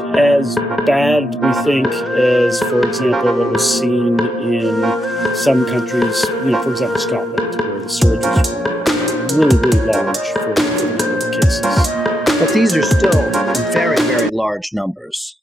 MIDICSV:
0, 0, Header, 1, 6, 480
1, 0, Start_track
1, 0, Tempo, 425532
1, 1364, Time_signature, 4, 2, 24, 8
1, 16125, End_track
2, 0, Start_track
2, 0, Title_t, "Ney"
2, 0, Program_c, 0, 77
2, 0, Note_on_c, 0, 67, 83
2, 165, Note_off_c, 0, 67, 0
2, 1851, Note_on_c, 0, 68, 87
2, 1919, Note_off_c, 0, 68, 0
2, 2088, Note_on_c, 0, 70, 91
2, 2330, Note_on_c, 0, 72, 106
2, 2347, Note_off_c, 0, 70, 0
2, 3045, Note_on_c, 0, 68, 86
2, 3062, Note_off_c, 0, 72, 0
2, 3283, Note_on_c, 0, 67, 93
2, 3300, Note_off_c, 0, 68, 0
2, 4723, Note_off_c, 0, 67, 0
2, 5204, Note_on_c, 0, 70, 100
2, 5683, Note_on_c, 0, 72, 106
2, 5700, Note_off_c, 0, 70, 0
2, 6163, Note_on_c, 0, 70, 103
2, 6180, Note_off_c, 0, 72, 0
2, 6637, Note_off_c, 0, 70, 0
2, 6643, Note_on_c, 0, 72, 101
2, 7124, Note_on_c, 0, 70, 97
2, 7141, Note_off_c, 0, 72, 0
2, 8564, Note_off_c, 0, 70, 0
2, 9044, Note_on_c, 0, 72, 101
2, 9526, Note_on_c, 0, 73, 102
2, 9543, Note_off_c, 0, 72, 0
2, 10004, Note_on_c, 0, 72, 103
2, 10021, Note_off_c, 0, 73, 0
2, 10485, Note_on_c, 0, 70, 93
2, 10502, Note_off_c, 0, 72, 0
2, 10957, Note_off_c, 0, 70, 0
2, 10964, Note_on_c, 0, 73, 106
2, 11443, Note_on_c, 0, 75, 110
2, 11460, Note_off_c, 0, 73, 0
2, 11923, Note_on_c, 0, 73, 106
2, 11940, Note_off_c, 0, 75, 0
2, 12397, Note_off_c, 0, 73, 0
2, 12404, Note_on_c, 0, 72, 97
2, 12883, Note_on_c, 0, 73, 104
2, 12900, Note_off_c, 0, 72, 0
2, 13304, Note_on_c, 0, 77, 75
2, 13321, Note_off_c, 0, 73, 0
2, 13366, Note_on_c, 0, 75, 107
2, 13383, Note_off_c, 0, 77, 0
2, 13844, Note_on_c, 0, 73, 102
2, 13861, Note_off_c, 0, 75, 0
2, 14321, Note_off_c, 0, 73, 0
2, 14327, Note_on_c, 0, 72, 101
2, 14807, Note_on_c, 0, 73, 101
2, 14824, Note_off_c, 0, 72, 0
2, 14904, Note_on_c, 0, 72, 84
2, 14921, Note_off_c, 0, 73, 0
2, 14984, Note_on_c, 0, 73, 101
2, 15001, Note_off_c, 0, 72, 0
2, 15282, Note_on_c, 0, 75, 106
2, 15299, Note_off_c, 0, 73, 0
2, 15768, Note_on_c, 0, 73, 103
2, 15785, Note_off_c, 0, 75, 0
2, 16029, Note_off_c, 0, 73, 0
2, 16125, End_track
3, 0, Start_track
3, 0, Title_t, "Ambient pad"
3, 0, Program_c, 1, 92
3, 0, Note_on_c, 1, 58, 74
3, 0, Note_on_c, 1, 65, 68
3, 0, Note_on_c, 1, 75, 84
3, 1355, Note_off_c, 1, 75, 0
3, 1359, Note_on_c, 1, 72, 82
3, 5192, Note_off_c, 1, 72, 0
3, 5203, Note_on_c, 1, 70, 81
3, 8997, Note_off_c, 1, 65, 0
3, 8998, Note_off_c, 1, 58, 0
3, 9032, Note_off_c, 1, 70, 0
3, 9045, Note_on_c, 1, 58, 75
3, 9045, Note_on_c, 1, 70, 83
3, 9046, Note_on_c, 1, 65, 69
3, 12875, Note_off_c, 1, 70, 0
3, 12881, Note_on_c, 1, 68, 85
3, 16125, Note_off_c, 1, 58, 0
3, 16125, Note_off_c, 1, 65, 0
3, 16125, Note_off_c, 1, 68, 0
3, 16125, End_track
4, 0, Start_track
4, 0, Title_t, "Melodica"
4, 0, Program_c, 2, 22
4, 788, Note_on_c, 2, 65, 63
4, 788, Note_on_c, 2, 70, 65
4, 788, Note_on_c, 2, 72, 75
4, 789, Note_on_c, 2, 61, 71
4, 845, Note_off_c, 2, 65, 0
4, 846, Note_off_c, 2, 61, 0
4, 846, Note_off_c, 2, 70, 0
4, 846, Note_off_c, 2, 72, 0
4, 1601, Note_on_c, 2, 65, 84
4, 1601, Note_on_c, 2, 70, 82
4, 1601, Note_on_c, 2, 72, 98
4, 1602, Note_on_c, 2, 61, 89
4, 1728, Note_off_c, 2, 61, 0
4, 1728, Note_off_c, 2, 65, 0
4, 1728, Note_off_c, 2, 70, 0
4, 1728, Note_off_c, 2, 72, 0
4, 1749, Note_on_c, 2, 65, 87
4, 1750, Note_on_c, 2, 61, 94
4, 1750, Note_on_c, 2, 70, 84
4, 1750, Note_on_c, 2, 72, 100
4, 1806, Note_off_c, 2, 61, 0
4, 1806, Note_off_c, 2, 65, 0
4, 1806, Note_off_c, 2, 70, 0
4, 1806, Note_off_c, 2, 72, 0
4, 3520, Note_on_c, 2, 61, 87
4, 3520, Note_on_c, 2, 65, 79
4, 3520, Note_on_c, 2, 70, 76
4, 3521, Note_on_c, 2, 72, 97
4, 3612, Note_off_c, 2, 61, 0
4, 3612, Note_off_c, 2, 65, 0
4, 3612, Note_off_c, 2, 70, 0
4, 3612, Note_off_c, 2, 72, 0
4, 3670, Note_on_c, 2, 61, 86
4, 3671, Note_on_c, 2, 65, 77
4, 3671, Note_on_c, 2, 70, 75
4, 3671, Note_on_c, 2, 72, 94
4, 3727, Note_off_c, 2, 61, 0
4, 3727, Note_off_c, 2, 65, 0
4, 3727, Note_off_c, 2, 70, 0
4, 3727, Note_off_c, 2, 72, 0
4, 5440, Note_on_c, 2, 61, 92
4, 5440, Note_on_c, 2, 65, 81
4, 5440, Note_on_c, 2, 70, 82
4, 5441, Note_on_c, 2, 72, 102
4, 5567, Note_off_c, 2, 61, 0
4, 5568, Note_off_c, 2, 65, 0
4, 5568, Note_off_c, 2, 70, 0
4, 5568, Note_off_c, 2, 72, 0
4, 7360, Note_on_c, 2, 61, 86
4, 7360, Note_on_c, 2, 70, 80
4, 7360, Note_on_c, 2, 72, 96
4, 7361, Note_on_c, 2, 65, 79
4, 7451, Note_off_c, 2, 61, 0
4, 7451, Note_off_c, 2, 70, 0
4, 7452, Note_off_c, 2, 65, 0
4, 7452, Note_off_c, 2, 72, 0
4, 9280, Note_on_c, 2, 61, 93
4, 9280, Note_on_c, 2, 65, 86
4, 9281, Note_on_c, 2, 70, 84
4, 9281, Note_on_c, 2, 72, 102
4, 9407, Note_off_c, 2, 61, 0
4, 9407, Note_off_c, 2, 65, 0
4, 9408, Note_off_c, 2, 70, 0
4, 9408, Note_off_c, 2, 72, 0
4, 9426, Note_on_c, 2, 72, 101
4, 9427, Note_on_c, 2, 61, 93
4, 9427, Note_on_c, 2, 65, 87
4, 9427, Note_on_c, 2, 70, 88
4, 9485, Note_off_c, 2, 61, 0
4, 9485, Note_off_c, 2, 65, 0
4, 9485, Note_off_c, 2, 70, 0
4, 9485, Note_off_c, 2, 72, 0
4, 11199, Note_on_c, 2, 61, 89
4, 11199, Note_on_c, 2, 65, 83
4, 11199, Note_on_c, 2, 70, 80
4, 11199, Note_on_c, 2, 72, 97
4, 11291, Note_off_c, 2, 61, 0
4, 11291, Note_off_c, 2, 65, 0
4, 11291, Note_off_c, 2, 70, 0
4, 11291, Note_off_c, 2, 72, 0
4, 11348, Note_on_c, 2, 61, 88
4, 11348, Note_on_c, 2, 65, 79
4, 11348, Note_on_c, 2, 70, 82
4, 11348, Note_on_c, 2, 72, 97
4, 11405, Note_off_c, 2, 70, 0
4, 11406, Note_off_c, 2, 61, 0
4, 11406, Note_off_c, 2, 65, 0
4, 11406, Note_off_c, 2, 72, 0
4, 13119, Note_on_c, 2, 61, 93
4, 13119, Note_on_c, 2, 65, 85
4, 13119, Note_on_c, 2, 70, 87
4, 13120, Note_on_c, 2, 72, 105
4, 13247, Note_off_c, 2, 61, 0
4, 13247, Note_off_c, 2, 65, 0
4, 13247, Note_off_c, 2, 70, 0
4, 13247, Note_off_c, 2, 72, 0
4, 13267, Note_on_c, 2, 70, 88
4, 13267, Note_on_c, 2, 72, 107
4, 13268, Note_on_c, 2, 61, 95
4, 13268, Note_on_c, 2, 65, 86
4, 13325, Note_off_c, 2, 61, 0
4, 13325, Note_off_c, 2, 70, 0
4, 13325, Note_off_c, 2, 72, 0
4, 13326, Note_off_c, 2, 65, 0
4, 15042, Note_on_c, 2, 65, 83
4, 15042, Note_on_c, 2, 70, 81
4, 15042, Note_on_c, 2, 72, 99
4, 15043, Note_on_c, 2, 61, 88
4, 15132, Note_off_c, 2, 65, 0
4, 15132, Note_off_c, 2, 70, 0
4, 15133, Note_off_c, 2, 61, 0
4, 15133, Note_off_c, 2, 72, 0
4, 15189, Note_on_c, 2, 61, 89
4, 15190, Note_on_c, 2, 65, 81
4, 15190, Note_on_c, 2, 70, 81
4, 15190, Note_on_c, 2, 72, 98
4, 15246, Note_off_c, 2, 61, 0
4, 15246, Note_off_c, 2, 70, 0
4, 15246, Note_off_c, 2, 72, 0
4, 15247, Note_off_c, 2, 65, 0
4, 16125, End_track
5, 0, Start_track
5, 0, Title_t, "Detuned saw bass"
5, 0, Program_c, 3, 39
5, 9044, Note_on_c, 3, 34, 96
5, 11092, Note_off_c, 3, 34, 0
5, 11201, Note_on_c, 3, 43, 100
5, 11428, Note_off_c, 3, 43, 0
5, 11921, Note_on_c, 3, 34, 79
5, 13110, Note_off_c, 3, 34, 0
5, 13122, Note_on_c, 3, 43, 99
5, 13348, Note_off_c, 3, 43, 0
5, 14083, Note_on_c, 3, 34, 86
5, 14551, Note_off_c, 3, 34, 0
5, 14563, Note_on_c, 3, 34, 91
5, 15032, Note_off_c, 3, 34, 0
5, 15042, Note_on_c, 3, 43, 98
5, 15268, Note_off_c, 3, 43, 0
5, 16125, End_track
6, 0, Start_track
6, 0, Title_t, "Drums"
6, 159, Note_on_c, 9, 37, 47
6, 272, Note_off_c, 9, 37, 0
6, 641, Note_on_c, 9, 37, 57
6, 753, Note_off_c, 9, 37, 0
6, 883, Note_on_c, 9, 37, 51
6, 996, Note_off_c, 9, 37, 0
6, 2082, Note_on_c, 9, 37, 48
6, 2195, Note_off_c, 9, 37, 0
6, 2951, Note_on_c, 9, 37, 51
6, 3064, Note_off_c, 9, 37, 0
6, 3191, Note_on_c, 9, 37, 77
6, 3304, Note_off_c, 9, 37, 0
6, 4003, Note_on_c, 9, 37, 50
6, 4115, Note_off_c, 9, 37, 0
6, 4723, Note_on_c, 9, 37, 53
6, 4836, Note_off_c, 9, 37, 0
6, 5924, Note_on_c, 9, 37, 49
6, 6037, Note_off_c, 9, 37, 0
6, 6789, Note_on_c, 9, 37, 51
6, 6902, Note_off_c, 9, 37, 0
6, 7030, Note_on_c, 9, 37, 72
6, 7142, Note_off_c, 9, 37, 0
6, 7843, Note_on_c, 9, 37, 47
6, 7956, Note_off_c, 9, 37, 0
6, 8322, Note_on_c, 9, 37, 55
6, 8435, Note_off_c, 9, 37, 0
6, 8562, Note_on_c, 9, 37, 49
6, 8675, Note_off_c, 9, 37, 0
6, 9040, Note_on_c, 9, 42, 76
6, 9043, Note_on_c, 9, 36, 108
6, 9153, Note_off_c, 9, 42, 0
6, 9156, Note_off_c, 9, 36, 0
6, 9283, Note_on_c, 9, 42, 51
6, 9396, Note_off_c, 9, 42, 0
6, 9430, Note_on_c, 9, 36, 58
6, 9523, Note_on_c, 9, 42, 82
6, 9543, Note_off_c, 9, 36, 0
6, 9635, Note_off_c, 9, 42, 0
6, 9762, Note_on_c, 9, 37, 48
6, 9875, Note_off_c, 9, 37, 0
6, 10002, Note_on_c, 9, 38, 111
6, 10002, Note_on_c, 9, 42, 77
6, 10114, Note_off_c, 9, 38, 0
6, 10114, Note_off_c, 9, 42, 0
6, 10240, Note_on_c, 9, 42, 53
6, 10353, Note_off_c, 9, 42, 0
6, 10480, Note_on_c, 9, 42, 81
6, 10593, Note_off_c, 9, 42, 0
6, 10629, Note_on_c, 9, 37, 48
6, 10721, Note_on_c, 9, 42, 52
6, 10723, Note_on_c, 9, 36, 102
6, 10742, Note_off_c, 9, 37, 0
6, 10834, Note_off_c, 9, 42, 0
6, 10836, Note_off_c, 9, 36, 0
6, 10868, Note_on_c, 9, 37, 72
6, 10961, Note_on_c, 9, 42, 76
6, 10962, Note_on_c, 9, 36, 120
6, 10981, Note_off_c, 9, 37, 0
6, 11074, Note_off_c, 9, 42, 0
6, 11075, Note_off_c, 9, 36, 0
6, 11201, Note_on_c, 9, 42, 49
6, 11313, Note_off_c, 9, 42, 0
6, 11442, Note_on_c, 9, 42, 78
6, 11555, Note_off_c, 9, 42, 0
6, 11682, Note_on_c, 9, 37, 47
6, 11795, Note_off_c, 9, 37, 0
6, 11923, Note_on_c, 9, 38, 119
6, 11923, Note_on_c, 9, 42, 74
6, 12036, Note_off_c, 9, 38, 0
6, 12036, Note_off_c, 9, 42, 0
6, 12163, Note_on_c, 9, 42, 52
6, 12276, Note_off_c, 9, 42, 0
6, 12402, Note_on_c, 9, 37, 50
6, 12402, Note_on_c, 9, 42, 81
6, 12514, Note_off_c, 9, 37, 0
6, 12514, Note_off_c, 9, 42, 0
6, 12640, Note_on_c, 9, 42, 49
6, 12753, Note_off_c, 9, 42, 0
6, 12880, Note_on_c, 9, 42, 72
6, 12883, Note_on_c, 9, 36, 114
6, 12993, Note_off_c, 9, 42, 0
6, 12996, Note_off_c, 9, 36, 0
6, 13120, Note_on_c, 9, 42, 49
6, 13233, Note_off_c, 9, 42, 0
6, 13271, Note_on_c, 9, 36, 62
6, 13359, Note_on_c, 9, 42, 76
6, 13384, Note_off_c, 9, 36, 0
6, 13472, Note_off_c, 9, 42, 0
6, 13600, Note_on_c, 9, 37, 49
6, 13713, Note_off_c, 9, 37, 0
6, 13841, Note_on_c, 9, 38, 118
6, 13841, Note_on_c, 9, 42, 73
6, 13954, Note_off_c, 9, 38, 0
6, 13954, Note_off_c, 9, 42, 0
6, 14081, Note_on_c, 9, 42, 48
6, 14193, Note_off_c, 9, 42, 0
6, 14320, Note_on_c, 9, 42, 77
6, 14433, Note_off_c, 9, 42, 0
6, 14470, Note_on_c, 9, 37, 50
6, 14562, Note_on_c, 9, 42, 48
6, 14563, Note_on_c, 9, 36, 107
6, 14583, Note_off_c, 9, 37, 0
6, 14674, Note_off_c, 9, 42, 0
6, 14676, Note_off_c, 9, 36, 0
6, 14709, Note_on_c, 9, 37, 72
6, 14802, Note_on_c, 9, 42, 72
6, 14803, Note_on_c, 9, 36, 118
6, 14822, Note_off_c, 9, 37, 0
6, 14915, Note_off_c, 9, 42, 0
6, 14916, Note_off_c, 9, 36, 0
6, 15042, Note_on_c, 9, 42, 46
6, 15155, Note_off_c, 9, 42, 0
6, 15282, Note_on_c, 9, 42, 75
6, 15395, Note_off_c, 9, 42, 0
6, 15523, Note_on_c, 9, 37, 51
6, 15636, Note_off_c, 9, 37, 0
6, 15762, Note_on_c, 9, 38, 118
6, 15762, Note_on_c, 9, 42, 71
6, 15875, Note_off_c, 9, 38, 0
6, 15875, Note_off_c, 9, 42, 0
6, 16002, Note_on_c, 9, 42, 48
6, 16114, Note_off_c, 9, 42, 0
6, 16125, End_track
0, 0, End_of_file